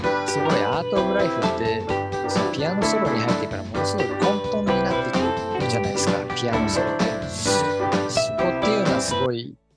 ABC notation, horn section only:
X:1
M:4/4
L:1/16
Q:1/4=129
K:G
V:1 name="Horn section"
[G,DB]3 [D,B,G]3 z4 [C,G,E]4 z2 | z2 [D,B,G]2 [E,CE]2 [B,,G,D]2 [A,E]6 z2 | z16 | z16 |
[G,DB]3 [D,B,G]3 z4 [C,G,E]4 z2 |]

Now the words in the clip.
すごいアートオブライフって、そのピアノソロに入ってからものすごい混沌になっていくじゃないですか、うん。ピアノソロで。ね。うん。そこっていうのはすごい、